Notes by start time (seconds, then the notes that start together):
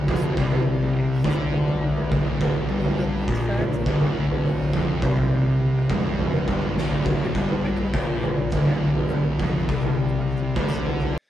0.08 F1 F2, kick, floor tom
0.37 C2 C3, kick
0.52 floor tom
1.24 D2 D3, kick, floor tom
1.53 floor tom
1.68 floor tom
1.97 floor tom
2.11 D1 D2, kick, floor tom
2.41 D1 D2, kick, floor tom
2.69 G1 G2
2.85 floor tom
3.28 A#1 A#2, kick
3.58 floor tom
3.86 D1 D2, kick, floor tom
4.01 floor tom
4.30 floor tom
4.46 floor tom
4.73 F1 F2, kick, floor tom
5.02 C2 C3, kick, floor tom
5.17 floor tom
5.90 F1 F2, kick, floor tom, mid tom
6.19 floor tom
6.33 floor tom
6.48 G1 G2, kick, mid tom
6.62 floor tom
6.77 D1 D2, snare
6.91 floor tom
7.05 D1 D2, kick, floor tom
7.35 G1 G2, kick
7.49 floor tom
7.94 A#1 A#2, kick
8.23 floor tom
8.52 D1 D2, kick, floor tom
8.66 floor tom
8.95 floor tom
9.10 floor tom
9.39 F1 F2, kick, floor tom
9.69 C2 C3, kick
9.83 floor tom
10.55 D2 D3, kick, floor tom
10.85 floor tom
11.00 floor tom